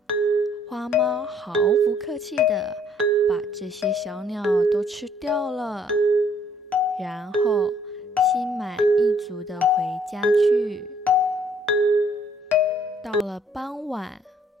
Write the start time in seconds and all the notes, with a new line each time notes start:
0.10 G#4
0.93 D#5
1.55 G#4
2.38 D#5
3.00 G#4
3.82 D#5
4.44 G#4
5.27 D#5
5.89 G#4
6.72 F#5
7.34 G#4
8.17 F#5
8.79 G#4
9.61 F#5
10.23 G#4
11.07 F#5
11.69 G#4
12.51 D#5
13.13 G#4